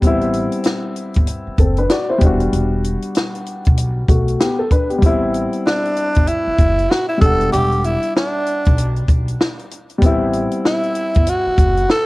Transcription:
0.00 A1 G3 B3, kick, closed hi-hat
0.04 C4 E4
0.21 closed hi-hat
0.34 closed hi-hat
0.52 closed hi-hat
0.64 snare, closed hi-hat
0.96 closed hi-hat
1.14 G1, kick, closed hi-hat
1.27 closed hi-hat
1.47 muted upright bass stroke
1.58 F#1 C4 A4, kick, closed hi-hat
1.77 D4 B4, closed hi-hat
1.90 F#4 D5, snare, closed hi-hat
2.09 E4 C5
2.18 E1 G3 B3, kick, closed hi-hat
2.24 D4 F#4
2.40 closed hi-hat
2.53 E1, closed hi-hat
2.84 closed hi-hat
3.02 closed hi-hat
3.15 snare, closed hi-hat
3.35 closed hi-hat
3.46 closed hi-hat
3.65 B1, kick, closed hi-hat
3.78 closed hi-hat
4.09 B1 A3 F#4, kick, closed hi-hat
4.28 closed hi-hat
4.40 B3 G4, snare, closed hi-hat
4.59 A4
4.71 D4 B4, kick, closed hi-hat
4.90 B3 G4, closed hi-hat
4.98 A1 G3 B3, kick
5.03 C4 E4, closed hi-hat
5.34 closed hi-hat
5.53 closed hi-hat
5.67 D4, snare
5.85 closed hi-hat
5.96 closed hi-hat
6.15 G1, kick, closed hi-hat
6.27 E4, closed hi-hat
6.47 muted upright bass stroke
6.58 F#1, kick, closed hi-hat
6.79 closed hi-hat
6.90 F#4, snare
7.08 E4
7.18 E1 G3 B3 A4, kick, closed hi-hat
7.22 D4 F#5
7.41 closed hi-hat
7.52 E1 G4, closed hi-hat
7.72 closed hi-hat
7.84 E4, closed hi-hat
8.03 closed hi-hat
8.16 D4, snare
8.46 closed hi-hat
8.65 B1, kick, closed hi-hat
8.78 closed hi-hat
8.96 closed hi-hat
9.08 B1, kick, closed hi-hat
9.28 closed hi-hat
9.41 snare
9.59 closed hi-hat
9.71 closed hi-hat
9.90 closed hi-hat
9.98 G3 B3, kick
10.02 A1 C4 E4, closed hi-hat
10.33 closed hi-hat
10.52 closed hi-hat
10.65 E4, snare
10.84 closed hi-hat
10.95 closed hi-hat
11.14 G1, kick, closed hi-hat
11.27 F#4, closed hi-hat
11.46 muted upright bass stroke
11.58 F#1, kick, closed hi-hat
11.77 closed hi-hat
11.90 A4, snare

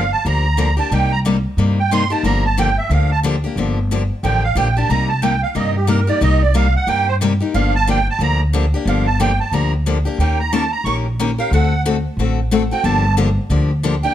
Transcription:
Already playing: G1 F5
0.12 A5
0.25 D2 D3 F3 A#3 D4 G4 A#5
0.57 D3 F3 A#3 D4 G4
0.77 A#3 D4 G4 A5
0.91 C2 C3 G3 A#3 D#4 G4 G5
1.12 A#5
1.25 C3 G3 A#3 D#4 G4
1.57 G2 C3 G3 A#3 D#4 G4
1.80 G5
1.91 C3 G3 A#3 D#4 G4 C6
2.10 A#3 D#4 G4 A5
2.23 G1 D3 F3 A#3 D4 G4 A#5
2.45 A5
2.58 D3 F3 A#3 D4 G4 G5
2.78 E5
2.89 D2 D3 F3 A#3 D4 G4 F5
3.12 A5
3.23 D3 F3 A#3 D4 G4
3.44 A#3 D4 G4
3.56 G1 D3 F3 A#3 D4 G4
3.91 D3 F3 A#3 D4 G4
4.23 A1 D3 F3 A#3 D4 G4 G5
4.44 F5
4.55 A#1 D3 F3 A#3 D4 G4 G5
4.77 A#3 D4 G4 A5
4.89 C2 C3 G3 A#3 D#4 G4 A#5
5.08 A5
5.22 C3 G3 A#3 D#4 G4 G5
5.43 F5
5.55 G2 C3 G3 A#3 D#4 G4 D#5
5.75 G4
5.87 C3 G3 A#3 D#4 G4 A#4
6.07 A#3 D#4 G4 D5
6.21 C2 C3 G3 A#3 D#4 G4 D#5
6.42 D5
6.54 C3 G3 A#3 D#4 G4 F5
6.76 F#5
6.87 G2 C3 G3 A#3 D#4 G4 G5
7.08 C5
7.21 C3 G3 A#3 D#4 G4
7.40 A#3 D#4 G4
7.54 G1 D3 F3 A#3 D4 G4 F5
7.75 A5
7.87 D3 F3 A#3 D4 G4 G5
8.10 A5
8.19 D2 D3 F3 A#3 D4 G4 A#5
8.53 D3 F3 A#3 D4 G4
8.74 A#3 D4 G4
8.85 G1 D3 F3 A#3 D4 G4 F5
9.07 A5
9.20 D3 F3 A#3 D4 G4 G5
9.40 A5
9.51 D2 D3 F3 A#3 D4 G4 A#5
9.86 D3 F3 A#3 D4 G4
10.05 A#3 D4 G4
10.18 D#2 D#3 A#3 C#4 G4 A#4 G5
10.40 A#5
10.52 D#3 A#3 C#4 G4 A#4 A5
10.72 A#5
10.84 A#1 D#3 A#3 C#4 G4 A#4 C#6
11.19 D#3 A#3 C#4 G4 A#4
11.38 C#4 G4 A#4 F5
11.51 D2 D3 A3 C4 F#4 A4 F#5
11.85 D3 A3 C4 F#4 A4
12.17 A1 D3 A3 C4 F#4 A4
12.51 D3 A3 C4 F#4 A4
12.71 C4 F#4 A4 G5
12.84 G1 D3 F3 A#3 D4 G4 A5
13.17 D3 F3 A#3 D4 G4
13.50 D2 D3 F3 A#3 D4 G4
13.83 D3 F3 A#3 D4 G4
14.03 A#3 D4 G4 G5

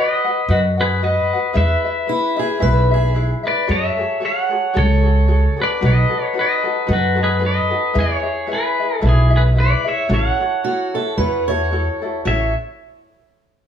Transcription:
Already playing: F#4 B4 D#5 F#5
0.24 F#4 B4 F#5
0.48 F#2 F#4 B4 D#5 F#5
0.77 F#4 G#4 B4 F#5
1.02 F#4 B4 D#5 F#5
1.33 F#4 B4 F#5
1.53 E2 E4 G#4 B4 E5
1.58 B4
1.85 E4 G#4 E5
2.07 E4 G#4 B4 E5
2.36 E4 G#4 E5
2.59 B1 E4 G#4 B4 E5
2.91 E4 G#4 E5
3.14 E4 G#4 B4 E5
3.43 E4 G#4 B4 E5
3.48 D5
3.67 F#2 F#4 G#4 A4 C#5
3.72 E5
3.98 F#4 G#4 A4
4.20 F#4 G#4 A4 C#5
4.25 C#5 F#5
4.49 F#4 G#4 A4
4.74 C#2 F#4 G#4 A4 C#5
4.78 C#5
5.02 F#4 G#4 A4
5.27 F#4 G#4 A4 C#5
5.57 F#4 G#4 A4
5.62 B4 D5
5.81 B1 D#4 F#4 A4 B4
5.85 B4 D#5
6.10 D#4 F#4 A4
6.33 D#4 F#4 A4 B4
6.39 B4 D#5
6.64 D#4 F#4 A4
6.86 F#2 D#4 F#4 A4 B4
6.93 F#4 B4
7.15 D#4 F#4 A4
7.23 G#4 B4
7.39 D#4 F#4 A4 B4
7.45 B4 D#5
7.70 D#4 F#4 A4
7.94 E2 E4 G#4 B4 E5
7.99 G#4 C#5
8.23 E4 G#4 E5
8.47 E4 G#4 B4 E5
8.53 G#4 B4
8.80 E4 G#4 E5
8.96 A4
9.01 B1 E4 G#4 B4 E5
9.07 E4 G#4
9.30 E4 G#4 E5
9.36 G#4 B4
9.55 E4 G#4 B4 E5
9.60 D5
9.84 E4 G#4 C#5 E5
9.89 E5
10.08 A1 E4 F#4 A4 C#5
10.14 C#5 F#5
10.41 E4 F#4 A4
10.64 E4 F#4 A4 C#5
10.94 E4 F#4 A4
11.17 E2 E4 F#4 A4 B4 C#5
11.48 E4 F#4 A4 C#5
11.71 E4 F#4 A4 C#5
12.02 E4 F#4 A4
12.25 A1 E4 F#4 A4 C#5 E5

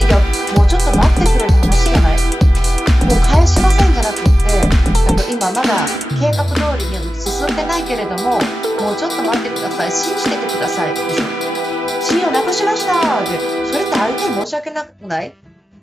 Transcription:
Already playing: G1 B3 E4 G4 B4 G5
0.01 closed hi-hat
0.10 kick, snare, tambourine
0.33 open hi-hat, tambourine
0.47 B3 E4 G4, snare, closed hi-hat
0.56 E1, kick, tambourine
0.70 closed hi-hat
0.79 open hi-hat, tambourine
0.93 E1, closed hi-hat
1.03 kick, snare, tambourine
1.16 E1, closed hi-hat
1.26 A4, open hi-hat, tambourine
1.40 A4, closed hi-hat
1.49 kick, tambourine
1.63 E1, closed hi-hat
1.72 B3 E4 G4, snare, open hi-hat, tambourine
1.86 E4, snare, closed hi-hat
1.95 E1, kick, snare, tambourine
2.17 open hi-hat, tambourine
2.32 B3 E4 G4, closed hi-hat
2.41 E1, kick, tambourine
2.55 snare, closed hi-hat
2.64 open hi-hat, tambourine
2.78 closed hi-hat
2.87 kick, snare, tambourine
3.01 E1, closed hi-hat
3.10 E1, open hi-hat, tambourine
3.24 closed hi-hat
3.33 E2, kick, tambourine
3.56 G1 B3 E4 G4, snare, open hi-hat, tambourine
3.70 closed hi-hat
3.79 kick, snare, tambourine
4.03 open hi-hat, tambourine
4.16 B3 E4 G4, snare, closed hi-hat
4.26 E1, kick, tambourine
4.40 closed hi-hat
4.49 open hi-hat, tambourine
4.63 E1, closed hi-hat
4.71 kick, snare, tambourine
4.86 E1, closed hi-hat
4.95 A4, open hi-hat, tambourine
5.09 E1 A4, closed hi-hat
5.17 snare, tambourine
5.32 closed hi-hat
5.41 snare, open hi-hat, tambourine
5.55 snare, closed hi-hat
5.64 snare, tambourine
5.78 closed hi-hat
5.87 B3 E4 G4, open hi-hat, tambourine
6.01 closed hi-hat
6.09 E4 G4 B4 G5, tambourine, sub drop
6.26 B4
6.33 tambourine
6.48 tambourine
6.56 snare, tambourine
6.80 tambourine
6.94 tambourine
7.03 tambourine
7.26 B3 E4 G4, tambourine
7.40 tambourine
7.49 snare
7.72 tambourine
7.86 B3 E4 G4, tambourine
7.95 tambourine
8.18 tambourine
8.32 tambourine
8.41 snare, tambourine
8.63 A4, tambourine
8.78 A4, tambourine
8.87 tambourine
9.10 B3 E4 G4, tambourine
9.24 E4, tambourine
9.33 snare, tambourine
9.56 tambourine
9.70 B3 E4 G4, tambourine
9.80 tambourine
10.03 tambourine
10.17 tambourine
10.26 snare
10.49 tambourine
10.62 tambourine
10.72 tambourine
10.95 B3 E4 G4, tambourine
11.09 tambourine
11.18 snare, tambourine
11.41 tambourine
11.55 B3 E4 G4, tambourine
11.64 tambourine
11.88 tambourine
12.01 tambourine
12.10 snare, tambourine
12.33 A4, tambourine
12.47 A4, tambourine
12.56 tambourine
12.80 B3 E4 G4, tambourine
12.94 tambourine
13.03 snare, tambourine
13.26 tambourine
13.40 B3 E4 G4, tambourine
13.49 tambourine
13.72 tambourine
13.86 tambourine
13.95 snare, tambourine
14.18 tambourine
14.33 tambourine

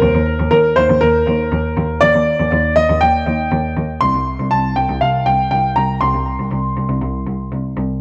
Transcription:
Already playing: A#4
0.02 D#2
0.15 D#2
0.40 D#2
0.51 D#2 A#4
0.76 D#2 C5
0.90 D#2
1.01 D#2 A#4
1.27 D#2
1.52 D#2
1.77 D#2
2.01 D#2 D5
2.15 D#2
2.40 D#2
2.52 D#2
2.76 D#2 D#5
2.90 D#2
3.01 D#2 G5
3.27 D#2
3.52 D#2
3.77 D#2
4.01 C2 C6
4.14 C2
4.39 C2
4.51 C2 A5
4.76 C2 G5
4.89 C2
5.01 C2 F5
5.26 C2 G5
5.51 C2 G5
5.76 C2 A#5
6.01 C2 C6
6.15 C2
6.39 C2
6.52 C2
6.77 C2
6.89 C2
7.02 C2
7.27 C2
7.52 C2
7.77 C2

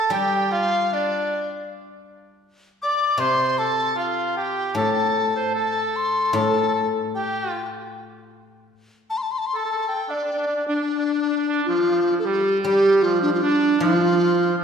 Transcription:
Already playing: A4 A5
0.10 G3 G4 G5
0.51 F4 F5
0.92 D4 D5
2.82 D5 D6
3.18 C3 C5 C6
3.58 A4 A5
3.96 F4 F5
4.37 G4 G5
4.75 A2 A4 A5
5.36 C5
5.54 A4 A5
5.96 C6
6.33 A2 A4 A5
6.43 A4
6.50 A4
6.58 A4
6.68 A4
6.74 A4
7.15 G4 G5
7.50 F4
9.10 A5
9.17 C6
9.22 A5
9.31 C6
9.38 A5
9.46 C6
9.55 A4 A5
9.65 A4
9.72 A4
9.78 A4
9.87 A4 G5
9.95 A4
10.09 D4 D5
10.16 D4
10.23 D4
10.32 D4
10.39 D4
10.47 D4
10.56 D4
10.68 D4
10.75 D4
10.83 D4
10.90 D4
10.99 D4
11.05 D4
11.14 D4
11.22 D4
11.29 D4
11.38 D4
11.48 D4
11.65 F3 F4
11.77 F3
11.82 F3
11.90 F3
11.95 F3
12.02 F3
12.10 F3
12.19 A4
12.25 G3 G4
12.62 G3 G4
12.66 G3
13.02 F3 F4
13.22 D4
13.34 F4
13.42 D4
13.79 F3 F4
14.58 F3

